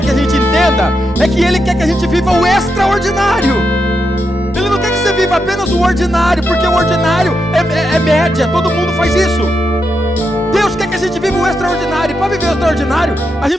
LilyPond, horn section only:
\new Staff \with { instrumentName = "Horn section" } { \time 6/8 \key c \major \tempo 4. = 53 << { a'4. r4. | a'8 c''8 d''8 c''4 r8 | b'4. r4 e''8~ | e''8 d''8 c''4 e''8 d''8~ |
d''8 d''8 b'8 a'4 r8 | g'8 b'4 g'4 b'8 | } \\ { <c' e'>4. r4. | <c' f'>4. <f' a'>4. | <d' f'>4. r4 <a' c''>8~ | <a' c''>4 <e' a'>4. <f' a'>8~ |
<f' a'>4 r8 <d' f'>4. | <b d'>8 <d' f'>4 <b d'>4. | } >> }